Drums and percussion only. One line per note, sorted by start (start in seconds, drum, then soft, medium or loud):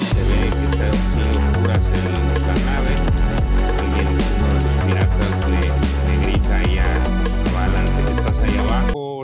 0.02 snare medium
0.11 kick loud
0.11 closed hi-hat medium
0.11 crash loud
0.32 cross-stick medium
0.32 closed hi-hat medium
0.42 cross-stick medium
0.52 closed hi-hat medium
0.73 cross-stick medium
0.73 open hi-hat loud
0.93 snare loud
0.93 closed hi-hat medium
1.24 closed hi-hat medium
1.34 closed hi-hat medium
1.54 closed hi-hat medium
1.65 cross-stick medium
1.75 kick loud
1.75 closed hi-hat medium
1.95 cross-stick medium
1.95 snare medium
1.95 closed hi-hat medium
2.06 cross-stick medium
2.15 closed hi-hat medium
2.36 cross-stick medium
2.36 open hi-hat medium
2.56 snare loud
2.56 closed hi-hat medium
2.87 closed hi-hat medium
2.97 closed hi-hat medium
3.08 kick loud
3.17 closed hi-hat medium
3.38 kick loud
3.38 closed hi-hat medium
3.58 cross-stick soft
3.58 closed hi-hat medium
3.69 cross-stick medium
3.79 closed hi-hat medium
3.99 cross-stick medium
3.99 open hi-hat medium
4.19 snare loud
4.19 closed hi-hat medium
4.51 closed hi-hat medium
4.60 closed hi-hat medium
4.81 closed hi-hat medium
4.92 cross-stick medium
5.01 kick loud
5.01 closed hi-hat medium
5.22 cross-stick medium
5.22 snare medium
5.22 closed hi-hat medium
5.32 cross-stick medium
5.42 closed hi-hat medium
5.62 cross-stick medium
5.62 open hi-hat medium
5.83 snare loud
5.83 closed hi-hat medium
6.14 closed hi-hat medium
6.24 closed hi-hat medium
6.34 kick loud
6.44 closed hi-hat medium
6.64 kick loud
6.64 closed hi-hat medium
6.85 cross-stick medium
6.85 closed hi-hat medium
6.96 cross-stick medium
7.05 closed hi-hat medium
7.26 cross-stick medium
7.26 open hi-hat medium
7.46 snare loud
7.46 closed hi-hat medium
7.77 closed hi-hat medium
7.87 closed hi-hat medium
8.07 closed hi-hat medium
8.18 cross-stick medium
8.28 kick loud
8.28 closed hi-hat medium
8.48 cross-stick medium
8.48 snare medium
8.48 closed hi-hat soft
8.59 cross-stick medium
8.68 closed hi-hat medium
8.89 cross-stick medium
8.89 open hi-hat medium